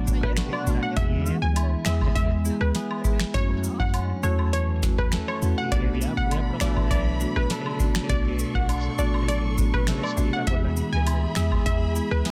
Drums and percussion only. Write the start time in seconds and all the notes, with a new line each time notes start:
0.07 kick, cabasa
0.23 kick, cross-stick
0.37 finger snap, snare, closed hi-hat
0.53 high woodblock
0.67 cabasa
0.97 kick, closed hi-hat
1.26 cabasa
1.56 closed hi-hat, high woodblock
1.85 finger snap, snare, cabasa
2.01 kick, high woodblock
2.16 kick, closed hi-hat
2.45 cabasa
2.61 cross-stick
2.75 snare, closed hi-hat
2.91 high woodblock
3.04 kick, cabasa
3.20 finger snap, snare
3.34 kick, closed hi-hat
3.64 cabasa
3.80 kick
3.94 closed hi-hat, high woodblock
4.23 cabasa
4.39 high woodblock
4.53 closed hi-hat
4.83 kick, snare, cabasa
4.98 kick, cross-stick
5.12 finger snap, snare, closed hi-hat
5.28 high woodblock
5.42 cabasa
5.72 kick, closed hi-hat
6.01 cabasa
6.31 closed hi-hat, high woodblock
6.60 finger snap, snare, cabasa
6.77 kick, high woodblock
6.91 kick, closed hi-hat
7.20 cabasa
7.36 cross-stick
7.50 snare, closed hi-hat
7.66 high woodblock
7.80 kick, cabasa
7.95 finger snap, snare
8.09 kick, closed hi-hat
8.39 cabasa
8.55 kick
8.69 closed hi-hat, high woodblock
8.99 cabasa
9.14 high woodblock
9.28 closed hi-hat
9.58 kick, cabasa
9.74 kick, cross-stick
9.87 finger snap, snare, closed hi-hat
10.03 high woodblock
10.17 cabasa
10.47 kick, closed hi-hat
10.77 cabasa
11.07 closed hi-hat, high woodblock
11.35 finger snap, snare, cabasa
11.52 kick, high woodblock
11.66 kick, closed hi-hat
11.96 cabasa
12.11 cross-stick
12.25 snare, closed hi-hat